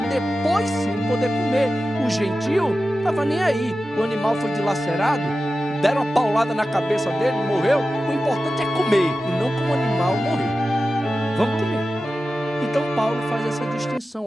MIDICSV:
0, 0, Header, 1, 5, 480
1, 0, Start_track
1, 0, Key_signature, -1, "minor"
1, 0, Tempo, 967742
1, 496, Time_signature, 3, 2, 24, 8
1, 1944, Tempo, 921659
1, 2424, Tempo, 903614
1, 3384, Tempo, 867052
1, 5304, Tempo, 933126
1, 5784, Tempo, 985222
1, 6264, Tempo, 1034483
1, 7168, End_track
2, 0, Start_track
2, 0, Title_t, "Violin"
2, 0, Program_c, 0, 40
2, 15, Note_on_c, 0, 77, 53
2, 482, Note_off_c, 0, 77, 0
2, 485, Note_on_c, 0, 77, 64
2, 971, Note_on_c, 0, 76, 42
2, 978, Note_off_c, 0, 77, 0
2, 1459, Note_off_c, 0, 76, 0
2, 1944, Note_on_c, 0, 74, 50
2, 2182, Note_on_c, 0, 77, 45
2, 2190, Note_off_c, 0, 74, 0
2, 2666, Note_on_c, 0, 79, 48
2, 2674, Note_off_c, 0, 77, 0
2, 2911, Note_on_c, 0, 81, 47
2, 2919, Note_off_c, 0, 79, 0
2, 3381, Note_off_c, 0, 81, 0
2, 3385, Note_on_c, 0, 76, 59
2, 3635, Note_on_c, 0, 79, 52
2, 3643, Note_off_c, 0, 76, 0
2, 4101, Note_on_c, 0, 81, 49
2, 4109, Note_off_c, 0, 79, 0
2, 4331, Note_on_c, 0, 85, 61
2, 4339, Note_off_c, 0, 81, 0
2, 4802, Note_off_c, 0, 85, 0
2, 4805, Note_on_c, 0, 76, 63
2, 5055, Note_on_c, 0, 77, 64
2, 5064, Note_off_c, 0, 76, 0
2, 5546, Note_on_c, 0, 79, 66
2, 5554, Note_off_c, 0, 77, 0
2, 5786, Note_off_c, 0, 79, 0
2, 5788, Note_on_c, 0, 76, 57
2, 6268, Note_on_c, 0, 74, 57
2, 6275, Note_off_c, 0, 76, 0
2, 7168, Note_off_c, 0, 74, 0
2, 7168, End_track
3, 0, Start_track
3, 0, Title_t, "Violin"
3, 0, Program_c, 1, 40
3, 17, Note_on_c, 1, 70, 36
3, 488, Note_off_c, 1, 70, 0
3, 491, Note_on_c, 1, 69, 41
3, 3360, Note_off_c, 1, 69, 0
3, 3379, Note_on_c, 1, 69, 38
3, 4788, Note_off_c, 1, 69, 0
3, 4815, Note_on_c, 1, 69, 44
3, 5282, Note_off_c, 1, 69, 0
3, 5304, Note_on_c, 1, 67, 51
3, 5783, Note_on_c, 1, 69, 44
3, 5790, Note_off_c, 1, 67, 0
3, 6263, Note_off_c, 1, 69, 0
3, 6266, Note_on_c, 1, 69, 39
3, 6693, Note_off_c, 1, 69, 0
3, 6751, Note_on_c, 1, 69, 39
3, 6991, Note_on_c, 1, 72, 45
3, 6998, Note_off_c, 1, 69, 0
3, 7168, Note_off_c, 1, 72, 0
3, 7168, End_track
4, 0, Start_track
4, 0, Title_t, "Viola"
4, 0, Program_c, 2, 41
4, 0, Note_on_c, 2, 62, 41
4, 958, Note_off_c, 2, 62, 0
4, 974, Note_on_c, 2, 64, 38
4, 1214, Note_on_c, 2, 67, 46
4, 1221, Note_off_c, 2, 64, 0
4, 1705, Note_on_c, 2, 69, 33
4, 1712, Note_off_c, 2, 67, 0
4, 1941, Note_off_c, 2, 69, 0
4, 1944, Note_on_c, 2, 62, 35
4, 3363, Note_off_c, 2, 62, 0
4, 3383, Note_on_c, 2, 64, 38
4, 4790, Note_off_c, 2, 64, 0
4, 4816, Note_on_c, 2, 64, 45
4, 5300, Note_on_c, 2, 62, 42
4, 5308, Note_off_c, 2, 64, 0
4, 5783, Note_on_c, 2, 61, 48
4, 5790, Note_off_c, 2, 62, 0
4, 6019, Note_on_c, 2, 64, 39
4, 6026, Note_off_c, 2, 61, 0
4, 6258, Note_off_c, 2, 64, 0
4, 6261, Note_on_c, 2, 65, 37
4, 7168, Note_off_c, 2, 65, 0
4, 7168, End_track
5, 0, Start_track
5, 0, Title_t, "Cello"
5, 0, Program_c, 3, 42
5, 21, Note_on_c, 3, 43, 46
5, 491, Note_off_c, 3, 43, 0
5, 494, Note_on_c, 3, 45, 37
5, 1820, Note_off_c, 3, 45, 0
5, 1942, Note_on_c, 3, 50, 37
5, 3362, Note_off_c, 3, 50, 0
5, 3383, Note_on_c, 3, 49, 40
5, 4790, Note_off_c, 3, 49, 0
5, 4813, Note_on_c, 3, 48, 49
5, 5306, Note_on_c, 3, 46, 51
5, 5313, Note_off_c, 3, 48, 0
5, 5785, Note_on_c, 3, 45, 49
5, 5793, Note_off_c, 3, 46, 0
5, 6262, Note_off_c, 3, 45, 0
5, 6265, Note_on_c, 3, 50, 43
5, 7168, Note_off_c, 3, 50, 0
5, 7168, End_track
0, 0, End_of_file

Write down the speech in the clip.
depois sim poder comer. O gentil estava nem aí. O animal foi dilacerado, deram uma paulada na cabeça dele, morreu. O importante é comer, e não como o animal morreu. Vamos comer. Então Paulo faz essa distinção.